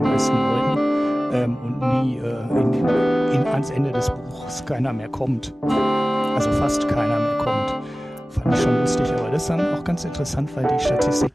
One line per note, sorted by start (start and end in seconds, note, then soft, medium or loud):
0.00 2.44 D3 medium
0.00 2.46 A3 medium
0.05 0.71 C4 medium
0.05 2.47 C4 medium
0.05 2.49 E4 medium
0.12 2.50 G4 medium
0.76 1.28 D4 medium
1.32 1.44 B3 medium
1.82 2.00 C4 medium
2.50 2.85 D3 medium
2.50 2.86 A3 soft
2.50 2.87 C4 soft
2.54 2.88 E4 soft
2.54 2.89 G4 medium
2.81 5.62 E3 medium
2.81 5.63 B3 medium
2.88 3.40 B3 loud
2.88 5.65 D4 medium
2.88 5.67 F#4 medium
2.95 5.69 G4 medium
3.45 3.56 A3 medium
3.94 4.12 B3 medium
5.63 8.44 D3 medium
5.63 8.46 A3 medium
5.70 8.47 C4 medium
5.70 6.36 C4 medium
5.70 8.49 E4 medium
5.77 8.51 G4 medium
6.39 6.92 D4 medium
6.96 7.48 D4 medium
7.46 7.77 C4 medium
8.45 11.26 E3 medium
8.45 10.57 B3 medium
8.51 9.04 B3 loud
8.51 10.59 D4 medium
8.56 10.61 F#4 medium
8.56 10.63 G4 medium
9.08 9.20 B3 medium
9.58 9.77 D4 medium
10.64 10.84 A4 medium
10.64 10.83 F#5 medium
10.85 10.98 F#4 medium
10.85 10.98 D5 medium
10.99 11.19 D4 medium
10.99 11.18 B4 medium
11.21 11.27 B3 medium
11.21 11.27 G4 medium